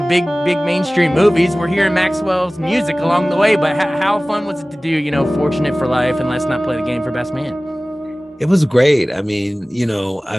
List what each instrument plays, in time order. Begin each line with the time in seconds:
Already playing: grand piano D#2 D#3 F3 G3 D5
0.00 tenor saxophone F4
0.26 tenor saxophone D4
0.86 tenor saxophone C4
1.10 grand piano D#2 D#3 F3 G3
1.15 tenor saxophone F4, grand piano D5
1.76 tenor saxophone D#4
2.62 tenor saxophone C4
2.71 tenor saxophone D4
3.01 grand piano D#3 F3 C4
5.12 grand piano D#2 D#3
5.18 grand piano F3 G3, tenor saxophone D#4
5.24 grand piano D5